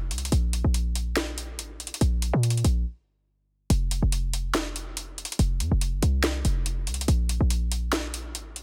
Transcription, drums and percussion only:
0.11 closed hi-hat
0.18 closed hi-hat
0.25 closed hi-hat
0.32 closed hi-hat
0.53 closed hi-hat
0.74 closed hi-hat
0.95 closed hi-hat
1.17 snare, closed hi-hat
1.38 closed hi-hat
1.59 closed hi-hat
1.80 closed hi-hat
1.87 closed hi-hat
1.94 closed hi-hat
2.01 closed hi-hat
2.22 closed hi-hat
2.43 closed hi-hat
2.50 closed hi-hat
2.57 closed hi-hat
2.64 closed hi-hat
3.70 closed hi-hat
3.91 closed hi-hat
4.12 closed hi-hat
4.33 closed hi-hat
4.55 snare, closed hi-hat
4.76 closed hi-hat
4.97 closed hi-hat
5.18 closed hi-hat
5.25 closed hi-hat
5.32 closed hi-hat
5.39 closed hi-hat
5.60 closed hi-hat
5.81 closed hi-hat
6.03 closed hi-hat
6.24 snare, closed hi-hat
6.45 closed hi-hat
6.66 closed hi-hat
6.87 closed hi-hat
6.94 closed hi-hat
7.01 closed hi-hat
7.08 closed hi-hat
7.29 closed hi-hat
7.50 closed hi-hat
7.72 closed hi-hat
7.93 snare, closed hi-hat
8.14 closed hi-hat
8.35 closed hi-hat
8.56 closed hi-hat

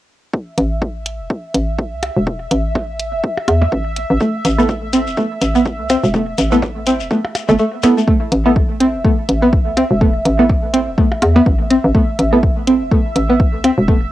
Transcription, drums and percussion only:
0.33 kick
0.58 closed hi-hat
0.82 kick
1.06 closed hi-hat
1.30 kick
1.54 closed hi-hat
1.79 kick
2.03 closed hi-hat, percussion blips
2.27 kick
2.51 closed hi-hat
2.75 kick, percussion blips
3.00 closed hi-hat
3.24 kick
3.38 percussion blips
3.48 closed hi-hat, percussion blips
3.62 percussion blips
3.72 kick
3.96 closed hi-hat
4.20 kick, shekere
4.45 closed hi-hat, shekere
4.59 shekere
4.69 kick, shekere
4.93 closed hi-hat, shekere
5.07 shekere
5.17 kick, shekere
5.42 closed hi-hat, shekere
5.55 shekere
5.65 kick, shekere
5.90 closed hi-hat, percussion blips, shekere
6.04 shekere
6.14 kick, shekere
6.38 closed hi-hat, shekere
6.52 shekere
6.62 kick, percussion blips, shekere
6.86 closed hi-hat, shekere
7.00 shekere
7.11 kick, shekere
7.25 percussion blips
7.35 closed hi-hat, percussion blips, shekere
7.48 percussion blips, shekere
7.58 shekere
7.83 closed hi-hat, percussion blips, shekere
7.98 shekere
8.08 kick
8.32 closed hi-hat
8.56 kick
8.80 closed hi-hat
9.04 kick
9.29 closed hi-hat
9.53 kick
9.77 closed hi-hat, percussion blips
10.01 kick
10.25 closed hi-hat
10.50 kick, percussion blips
10.74 closed hi-hat
10.98 kick
11.12 percussion blips
11.22 closed hi-hat, percussion blips
11.36 percussion blips
11.46 kick
11.71 closed hi-hat
11.95 kick
12.19 closed hi-hat
12.43 kick
12.67 closed hi-hat
12.91 kick
13.16 closed hi-hat
13.40 kick
13.64 closed hi-hat, percussion blips
13.88 kick

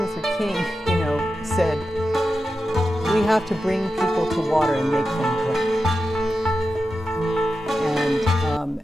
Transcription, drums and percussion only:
0.24 tabla na
0.56 tabla na
0.87 tabla tin, tabla ge
1.19 tabla na
1.51 tabla na, tabla ge
1.82 tabla te
1.98 tabla ge
2.14 tabla na
2.45 tabla na
2.76 tabla tin, tabla ge
3.07 tabla na
3.23 tabla ke
3.39 tabla te
3.54 tabla te
3.70 tabla ke
3.86 tabla te
4.01 tabla na
4.32 tabla ke
4.62 tabla na
4.93 tabla na
5.24 tabla na
5.54 tabla na
5.85 tabla tin, tabla ge
6.15 tabla na
6.45 tabla na, tabla ge
6.75 tabla te
6.91 tabla ge
7.07 tabla na
7.37 tabla na
7.66 tabla te
7.97 tabla te
8.26 tabla na, tabla ge

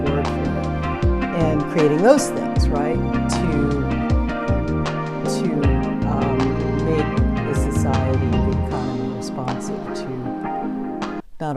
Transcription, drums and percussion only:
0.07 closed hi-hat
0.25 clap, closed hi-hat
0.45 closed hi-hat
0.64 closed hi-hat
0.83 closed hi-hat
1.02 kick, closed hi-hat
1.22 closed hi-hat
1.40 closed hi-hat
1.60 closed hi-hat
1.79 clap, closed hi-hat
1.99 closed hi-hat
2.18 closed hi-hat
2.37 closed hi-hat
2.56 kick, closed hi-hat
2.76 closed hi-hat
3.14 closed hi-hat
3.33 clap, closed hi-hat
3.52 closed hi-hat
3.71 closed hi-hat
3.91 closed hi-hat
4.10 kick, closed hi-hat
4.29 closed hi-hat
4.48 kick, closed hi-hat
4.68 closed hi-hat
4.86 clap, closed hi-hat
5.06 closed hi-hat
5.25 closed hi-hat
5.45 closed hi-hat
5.63 kick, closed hi-hat
5.83 closed hi-hat
6.02 closed hi-hat
6.22 closed hi-hat
6.40 clap, closed hi-hat
6.60 closed hi-hat
6.79 closed hi-hat
6.99 closed hi-hat
7.17 kick, closed hi-hat, high tom
7.37 closed hi-hat, high tom
7.56 kick, closed hi-hat
7.75 closed hi-hat, mid tom
7.94 clap, closed hi-hat, mid tom
8.14 closed hi-hat, mid tom
8.33 kick, closed hi-hat, mid tom
8.52 closed hi-hat, mid tom
8.71 crash
9.49 clap
11.03 clap

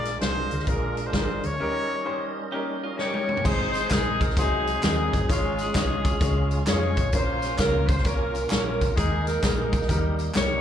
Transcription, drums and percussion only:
0.05 snare, closed hi-hat
0.21 snare, closed hi-hat
0.51 closed hi-hat
0.59 snare
0.67 kick, closed hi-hat
0.97 closed hi-hat
1.13 kick, snare, closed hi-hat
1.43 closed hi-hat
2.99 snare
3.14 high tom
3.29 mid tom
3.37 floor tom
3.45 kick, crash, tambourine
3.74 snare, closed hi-hat, tambourine
3.91 kick, snare, clap, closed hi-hat, tambourine
4.21 kick, closed hi-hat, tambourine
4.30 snare
4.37 kick, closed hi-hat, tambourine
4.67 closed hi-hat, tambourine
4.83 snare, clap, closed hi-hat, tambourine
5.13 kick, closed hi-hat, tambourine
5.30 kick, closed hi-hat, tambourine
5.59 snare, closed hi-hat, tambourine
5.75 kick, snare, clap, closed hi-hat, tambourine
6.05 kick, closed hi-hat, tambourine
6.21 kick, closed hi-hat, tambourine
6.51 closed hi-hat, tambourine
6.67 snare, clap, closed hi-hat, tambourine
6.97 kick, closed hi-hat, tambourine
7.12 kick, closed hi-hat, tambourine
7.42 snare, closed hi-hat, tambourine
7.59 kick, snare, clap, closed hi-hat, tambourine
7.88 kick, closed hi-hat, tambourine
7.98 snare
8.04 kick, closed hi-hat, tambourine
8.35 closed hi-hat, tambourine
8.50 snare, clap, closed hi-hat, tambourine
8.81 kick, closed hi-hat, tambourine
8.97 kick, closed hi-hat, tambourine
9.27 snare, closed hi-hat, tambourine
9.43 kick, snare, clap, closed hi-hat, tambourine
9.73 kick, closed hi-hat, tambourine
9.82 snare
9.89 kick, closed hi-hat, tambourine
10.19 closed hi-hat, tambourine
10.35 snare, clap, closed hi-hat, tambourine

